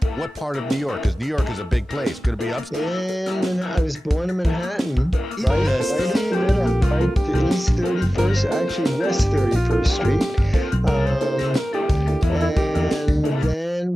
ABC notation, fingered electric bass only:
X:1
M:4/4
L:1/16
Q:1/4=89
K:Gdor
V:1 name="Fingered electric bass" clef=bass
z16 | z16 | G,,,2 z4 B,,,2 C,,2 z C,, z B,,, z ^F,,, | G,,,2 z4 G,,,2 B,,,2 z G,,, z G,,, z =B,,, |
C,,2 z4 D,,2 E,,2 z E,, z D,, z =B,,, |]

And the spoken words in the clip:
What part of New York? Because New York is a big place. Could it be upstate? In Manhattan, I was born in Manhattan, In right, the right in the middle, right, to East Thirty First, actually West Thirty First Street, um, and then